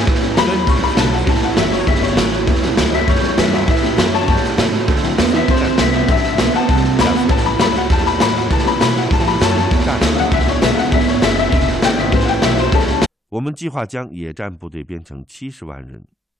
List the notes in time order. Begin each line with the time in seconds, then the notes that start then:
0.07 A2 E3, kick, snare
0.15 snare
0.22 G3 B3 C#4, snare
0.34 E2 A2 E3 F#3 G3 C#4 A#5, snare, hi-hat pedal
0.38 E4 B5
0.52 A2 F#3 C#4 E4, snare
0.67 C#2 E2 A2 G3 B3 C#4 C#6, kick, snare
0.75 snare
0.82 B5, snare
0.97 B1 A2 E3 F#3 G3 C#4 E4 A5, snare, hi-hat pedal
1.12 A2 F#3 C#4 E4 F#5, snare
1.26 A1 A2 E3 G3 B3 C#4 A5, kick, snare
1.35 snare
1.42 F#5, snare
1.57 F#1 A2 E3 F#3 G3 C#4 E4 E5, snare, hi-hat pedal
1.72 A2 F#3 C#4 E4 C#5, snare
1.87 G1 E2 A2 G3 E5, kick, snare
1.95 snare
2.00 G3 B3 C#4 C#5, snare
2.17 A1 A2 E3 F#3 G3 C#4 E4, snare, hi-hat pedal
2.32 A2 F#3 C#4 E4, snare
2.46 A2 E3 G3 B3 C#4, kick, snare
2.55 snare
2.63 snare
2.77 C#2 A2 E3 F#3 G3 C#4 E4, snare, hi-hat pedal
2.90 A2 F#3 C#4 E4 D#5, snare
2.95 E5
3.07 E2 F#2 A2 G3 C#5, kick, snare
3.15 snare
3.22 G3 B3 C#4, muted upright bass stroke, snare
3.37 G2 A2 E3 F#3 G3 C#4 E4 E5, snare, hi-hat pedal
3.52 A2 F#3 E5, snare
3.67 A2 E3 E5, kick, snare
3.76 snare
3.82 B3 C#4 G4, snare
3.97 F#2 A2 E3 F#3 G3 C#4 E4, snare, hi-hat pedal
4.12 A2 F#3 C#4 E4 C#5 A5, snare
4.28 G2 A2 B2 G3, kick, snare
4.36 snare
4.43 muted upright bass stroke, snare
4.58 A2 C#3 F#3, snare, hi-hat pedal
4.73 A2 F#3, snare
4.88 D2 D3 A3, kick, snare
4.96 snare
5.03 F#3 C4 E4, snare
5.18 E2 D3 A3 B3 C4 F#4, snare, hi-hat pedal
5.32 D3 B3 C4 F#4 D#5, snare
5.36 E5
5.48 D2 A2 D3 C4 C5, kick, snare
5.56 snare
5.63 snare
5.78 C2 D3 A3 B3 C4 F#4 E5, snare, hi-hat pedal
5.93 D3 B3 C4 F#4 E5, snare
6.08 A1 D3 F#3 A3 C4 E4 E5, kick, snare
6.16 snare
6.24 snare
6.38 B1 D3 A3 B3 C4 F#4, snare, hi-hat pedal
6.53 D3 B3 C4 F#4 F#5 A5, snare
6.69 C2 A2 D3 C4, kick, snare
6.76 snare
6.84 snare
6.97 D2 D3 A3 B3 C4 A#5, snare, hi-hat pedal
7.01 F#4 B5
7.14 D3 B3 C4 F#4 F#5, snare
7.28 A1 A2 E3 G3 B3 C#4 A5, kick, snare
7.37 snare
7.45 B5, snare
7.59 C#2 A2 E3 F#3 G3 C#4 E4 B5, snare, hi-hat pedal
7.74 A2 F#3 C#4 E4 F#5, snare
7.90 E2 A2 G3 A5, kick, snare
7.98 snare
8.06 B5, snare
8.17 A2 E3 F#3 G3 C#4 E4 A#5, snare, hi-hat pedal
8.22 B5
8.35 A2 F#3 C#4 E4 F#5, snare
8.50 A2 C#3 E3 A5, kick, snare
8.59 snare
8.65 G3 B3 C#4 B5, snare
8.78 A2 B2 E3 F#3 G3 C#4 E4 A#5, snare, hi-hat pedal
8.82 B5
8.96 A2 F#3 C#4 E4 F#5, snare
9.11 G2 A2 G3 A5, kick, snare
9.19 snare
9.27 B5, snare
9.41 F#2 A2 F#3 C#5 A5, snare, hi-hat pedal
9.56 A2 F#3, snare
9.71 E2 B2, kick, snare
9.79 snare
9.87 snare
10.01 D2 E2 C#3 D3 G#3 B3 E4, snare, hi-hat pedal
10.15 E2 C#3 F#3 G#3 B3 D4 E4 F5, snare
10.19 F#5
10.31 C#2 E2 B2 D3 E5, kick, snare
10.40 snare
10.47 C#5, snare
10.62 B1 E2 C#3 D3 G#3 B3 E4 E5, snare, hi-hat pedal
10.74 E2 C#3 F5, snare
10.79 F#5
10.91 G#1 E2 B2 F#3 G#3 D4 E5, kick, snare
11.00 snare
11.08 C#5, snare
11.21 F#1 E2 C#3 D3 G#3 B3 E4 E5, snare, hi-hat pedal
11.35 E2 C#3 B3 D#5, snare
11.39 E5
11.52 E1 E2 B2 D3, kick, snare
11.60 snare
11.68 snare
11.82 G#1 E2 C#3 D3 G#3 B3 E4 G5, snare, hi-hat pedal
11.97 E2 C#3 B3 E4 E5, snare
12.12 A1 A2 E3 G3 B3 C#4 C5, kick, snare
12.20 snare
12.25 F#5, snare
12.29 G5
12.41 B1 A2 E3 F#3 G3 C#4 E4 E5, snare, hi-hat pedal
12.57 A2 F#3 C#4 E4 C5, snare
12.72 C#2 E2 A2 G3 C#4 A4, kick, snare
12.79 snare
12.87 snare
13.02 D2 A2 E3 G3 C#4, snare, hi-hat pedal